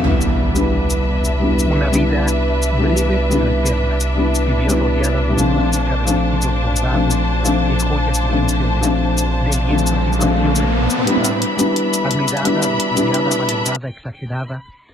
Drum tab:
HH |----------------|----------------|----------------|----------------|
SH |--x---x---x---x-|--x---x---x---x-|--x---x---x---x-|--x---x---x---x-|

HH |----------------|----------------|----------------|----------------|
SH |--x---x---x---x-|--x---x---x---x-|--x---x---x---x-|-xx--xx---x---x-|

HH |x-x-x-x-x-x-x-xx|x-x-x-x-x-x-x-x-|
SH |--x---x---x---x-|--x---x---x---x-|